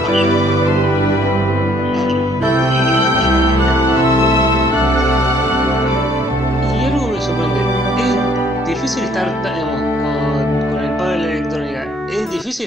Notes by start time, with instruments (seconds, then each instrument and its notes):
Already playing: trombone section E3 G3, french horn section B3 E4, trumpet section B4
0.08 double bass section G1, cello section G2, bassoon G3, viola section B3 G4, clarinet E4, oboe B4, violin section D5 D6, flute B5
0.66 violin section C5 C6, flute A5
0.85 viola section D4, violin section B4 B5, flute G5
1.24 viola section C4
1.64 viola section B3 E4
2.40 double bass section C2, cello section C3, trombone section E3 A3, viola section G3 E4, bassoon A3, french horn section C4, clarinet E4, trumpet section A4, oboe A4, violin section G5 G6, flute E6
2.45 french horn section E4
2.61 viola section A3 G4
2.79 viola section G3 E4
2.99 viola section A3 G4
3.18 double bass section C2, cello section C3, viola section G3 E4
3.37 viola section A3 G4
3.56 viola section G3 E4, violin section F#5 F#6, flute D6
3.77 viola section A3 G4
3.96 double bass section C2, cello section C3, viola section G3 E4, violin section E5 E6, flute C6
4.15 viola section A3 G4
4.34 viola section G3 E4
4.53 viola section A3 G4
4.72 double bass section C2, cello section C3, trombone section C3, viola section F#3 D4, bassoon A3, clarinet D4, french horn section D4, oboe A4, violin section F#5 F#6, flute D6
4.91 viola section A3 C4
5.10 viola section F#3 D4
5.29 viola section A3 C4
5.48 double bass section C2, cello section C3, viola section F#3 D4
5.69 viola section A3 C4
5.88 viola section F#3 D4, violin section D5 D6, flute B5
6.09 viola section A3 C4
6.27 double bass section C2, cello section C3, viola section F#3 D4, violin section A4 A5, flute F#5
6.50 viola section A3 C4
6.71 viola section F#3 D4
6.93 viola section A3 C4
7.13 double bass section B1, cello section B2, trombone section B2 B3, viola section G3 G4, bassoon B3, clarinet D4, trumpet section G4, oboe G4, violin section D5 D6, flute B5
8.34 violin section B4 B5, flute G5
8.55 violin section A4 A5, flute F#5
8.75 double bass section C2, cello section C3, viola section A3 E4, bassoon A3, french horn section C4 E4, clarinet E4, violin section G4 G5, oboe A4, trumpet section A4, flute E5
8.79 trombone section C3 A3
9.62 double bass section D2, trombone section D3, cello section D3, french horn section A3 D4, viola section A3 D4, bassoon A3, clarinet D4, violin section G4 G5, oboe A4, flute E5
10.50 bassoon A3, viola section A3 D4, clarinet D4, violin section F#4 F#5, oboe A4, flute D5
11.82 clarinet F#4, flute F#5, oboe F#5
12.25 double bass section G1, cello section G2, french horn section B3 D4, viola section B3 D4, clarinet E4, violin section B4 D5, flute E5, oboe E5, triangle